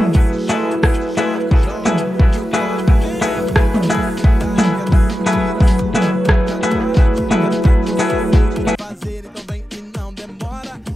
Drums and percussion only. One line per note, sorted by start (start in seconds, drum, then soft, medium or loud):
0.15 kick medium
0.49 shaker medium
0.83 kick medium
0.83 cross-stick medium
1.17 shaker soft
1.51 kick loud
1.86 mid tom medium
1.86 shaker medium
2.19 kick loud
2.54 shaker medium
2.88 kick loud
3.22 shaker medium
3.56 kick loud
3.56 cross-stick medium
3.74 mid tom medium
3.90 shaker medium
4.24 kick loud
4.58 mid tom medium
4.58 shaker medium
4.92 kick loud
5.26 shaker medium
5.60 kick loud
5.95 mid tom medium
5.95 shaker medium
6.29 kick loud
6.29 cross-stick loud
6.63 shaker medium
6.97 kick loud
7.31 mid tom medium
7.31 shaker medium
7.65 kick loud
7.99 shaker medium
8.33 kick loud
8.68 shaker medium